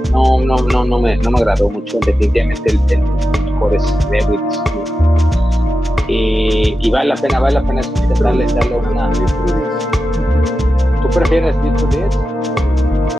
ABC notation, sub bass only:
X:1
M:4/4
L:1/8
Q:"Swing 16ths" 1/4=91
K:Cdor
V:1 name="Sub bass" clef=bass
C,, G,,,4 z C,, G,,, | C,, G,,,4 z2 E,, | B,,, F,,,4 z B,,, F,,, | B,,, F,,,4 z F,,, D,, |
C,, G,,,4 z C,, G,,, |]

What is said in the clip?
No, no, no, no me, no me agradó mucho. Definitivamente el, mejor es Celebrity Skin. Y, vale la pena, vale la pena darle, darle una. ¿Tú prefieres Sleep to This? Sí.